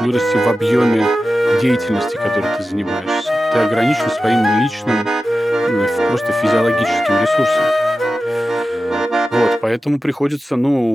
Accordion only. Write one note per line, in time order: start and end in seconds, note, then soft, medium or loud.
0.09 0.45 G#2 medium
0.34 0.50 B3 medium
0.34 0.50 D#4 medium
0.34 0.50 G#4 medium
0.34 0.51 B4 medium
0.57 0.90 G#2 medium
0.78 0.94 B3 medium
0.78 0.94 D#4 medium
0.78 0.94 G#4 medium
0.78 0.94 B4 medium
0.98 1.14 B3 medium
0.98 1.14 D#4 medium
0.98 1.14 G#4 medium
0.98 1.15 B4 medium
1.19 1.55 A#2 medium
1.45 1.60 A#3 medium
1.45 1.61 D4 medium
1.45 1.61 F4 medium
1.45 1.61 A#4 medium
1.66 2.02 F2 medium
1.92 2.07 A#3 medium
1.92 2.07 D4 medium
1.92 2.08 F4 medium
1.92 2.08 A#4 medium
2.15 2.50 A#2 medium
2.40 2.55 A#3 medium
2.40 2.55 D4 medium
2.40 2.55 F4 medium
2.40 2.56 A#4 medium
2.62 2.94 F2 medium
2.85 2.99 A#3 medium
2.85 2.99 D4 medium
2.85 2.99 F4 medium
2.85 3.00 A#4 medium
3.05 3.19 A#3 medium
3.05 3.19 D4 medium
3.05 3.19 F4 medium
3.05 3.20 A#4 loud
3.25 3.60 D#3 medium
3.51 3.65 A#3 medium
3.51 3.65 D#4 medium
3.51 3.66 F#4 medium
3.51 3.66 A#4 medium
3.73 4.07 A#2 medium
3.98 4.12 A#3 medium
3.98 4.12 D#4 medium
3.98 4.13 F#4 medium
3.98 4.13 A#4 medium
4.17 4.53 G#2 medium
4.43 4.57 B3 medium
4.43 4.58 D#4 medium
4.43 4.58 G#4 medium
4.43 4.59 B4 medium
4.64 4.97 G#2 medium
4.86 5.01 B3 medium
4.86 5.01 D#4 medium
4.86 5.01 G#4 medium
4.86 5.02 B4 medium
5.05 5.20 B3 medium
5.05 5.20 D#4 medium
5.05 5.20 G#4 medium
5.05 5.21 B4 loud
5.26 5.62 A#2 medium
5.51 5.67 A#3 medium
5.51 5.67 D4 medium
5.51 5.67 F4 medium
5.51 5.67 A#4 medium
5.72 6.08 F2 medium
5.97 6.13 A#3 medium
5.97 6.13 D4 medium
5.97 6.13 F4 medium
5.97 6.14 A#4 medium
6.20 6.55 A#2 medium
6.43 6.59 A#3 medium
6.43 6.59 D4 medium
6.43 6.59 F4 medium
6.43 6.60 A#4 medium
6.66 6.99 F2 medium
6.88 7.03 A#3 medium
6.88 7.03 D4 medium
6.88 7.03 F4 medium
6.88 7.04 A#4 medium
7.08 7.23 A#3 medium
7.08 7.23 D4 medium
7.08 7.23 F4 medium
7.08 7.24 A#4 medium
7.29 7.64 D#3 medium
7.54 7.69 A#3 medium
7.54 7.70 D#4 medium
7.54 7.70 F#4 medium
7.54 7.70 A#4 medium
7.77 8.11 A#2 medium
8.02 8.16 A#3 medium
8.02 8.16 D#4 medium
8.02 8.16 F#4 medium
8.02 8.16 A#4 medium
8.22 8.57 A#2 medium
8.47 8.62 A#3 medium
8.47 8.62 D4 medium
8.47 8.62 F4 medium
8.47 8.62 A#4 medium
8.68 9.00 F2 medium
8.90 9.04 A#3 medium
8.90 9.05 D4 medium
8.90 9.05 F4 medium
8.90 9.05 A#4 medium
9.11 9.25 A#3 loud
9.11 9.25 D4 medium
9.11 9.25 F4 medium
9.11 9.26 A#4 loud
9.31 9.55 A#3 medium
9.31 9.54 D4 medium
9.31 9.55 F4 medium
9.31 9.55 A#4 medium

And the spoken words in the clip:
вырасти в объеме деятельности, которой ты занимаешься. Ты ограничен своим личным, просто физиологическим ресурсом. Вот, поэтому приходится, ну,